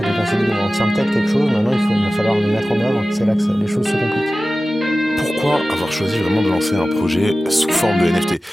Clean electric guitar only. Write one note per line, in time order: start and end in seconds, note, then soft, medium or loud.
0.03 1.94 F3 medium
0.27 0.74 G#3 soft
0.52 0.99 C#4 soft
0.75 1.22 G#3 soft
1.00 2.42 C#4 soft
1.24 1.70 G#3 medium
1.47 3.38 G#4 medium
1.71 2.18 G#3 soft
1.95 3.86 F3 medium
2.19 2.66 G#3 soft
2.43 2.90 C#4 medium
2.67 3.14 G#3 soft
2.91 3.91 C#4 medium
3.15 3.61 G#3 soft
3.39 3.91 G#4 medium
3.63 3.91 G#3 soft
3.87 5.77 D#3 medium
4.11 4.58 A#3 soft
4.36 4.82 D#4 soft
4.59 5.06 A#3 soft
4.83 6.24 D#4 soft
5.07 5.53 A#3 medium
5.31 5.43 F4 medium
5.43 7.20 G4 soft
5.54 6.01 A#3 soft
5.78 7.69 D#3 medium
6.02 6.48 A#3 soft
6.26 6.72 D#4 soft
6.50 6.96 A#3 soft
6.73 7.74 D#4 soft
6.97 7.43 A#3 soft
7.21 7.73 G4 medium
7.44 7.73 A#3 soft
7.69 8.34 F3 medium
7.93 8.34 G#3 soft
8.17 8.34 C#4 soft